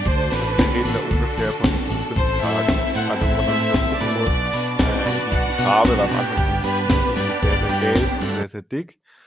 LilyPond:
<<
  \new Staff \with { instrumentName = "Violin section" } { \time 4/4 \key a \dorian \tempo 4 = 114 c''8 b'4 a'4 r4. | c''8 e''4 fis''8 e''4. d''8~ | d''4 d''4 fis''4 fis'8 g'8~ | g'8 b'4 d''8 d''8 g'4 a'8 | }
  \new Staff \with { instrumentName = "String section" } { \time 4/4 \key a \dorian << { a'1~ | a'1 | fis'1 | g'1 | } \\ { <d d' fis'>1 | <c' e'>1 | <b d'>1~ | <b d'>1 | } >> }
  \new Staff \with { instrumentName = "Grand piano" } { \time 4/4 \key a \dorian r1 | r8 <a, c' e' a' c''>4 <a, c' e' a' c''>16 <a, c' e' a' c''>8. <a, c' e' a' c''>4 <b, b d' fis' b'>8~ | <b, b d' fis' b'>8 <b, b d' fis' b'>4 <b, b d' fis' b'>16 <b, b d' fis' b'>8. <b, b d' fis' b'>4 <g, b d' g' b'>8~ | <g, b d' g' b'>8 <g, b d' g' b'>4 <g, b d' g' b'>16 <g, b d' g' b'>8. <g, b d' g' b'>4 <d a d' fis' a'>8 | }
  \new Staff \with { instrumentName = "Fingered electric bass" } { \clef bass \time 4/4 \key a \dorian d,8 a,,8 d,8 a,,8 d,8 a,,8 d,8 a,,8 | a,,8 a,8 a,,8 a,8 a,,8 a,8 a,,8 a,8 | b,,8 b,8 b,,8 b,8 b,,8 b,8 b,,8 b,8 | g,,8 g,8 g,,8 g,8 g,,8 g,8 g,,8 g,8 | }
  \new DrumStaff \with { instrumentName = "Drums" } \drummode { \time 4/4 <hh bd>8 <hho sn>16 hh16 <hh bd sn>8 hho16 hh16 <hh bd>8 hho16 hh16 <hh bd sn>8 hho16 hh16 | <hh bd>8 hho16 hh16 <hh bd sn>8 hho16 hh16 <hh bd>8 hho16 hh16 <hh bd sn>8 hho16 hh16 | <hh bd>8 hho16 hh16 <hh bd sn>8 hho16 hh16 <hh bd>8 hho16 hh16 <hh bd sn>8 hho16 hh16 | <hh bd>8 hho16 hh16 <hh bd sn>8 hho16 hh16 <hh bd>8 hho16 hh16 <hh bd sn>8 hho16 hh16 | }
>>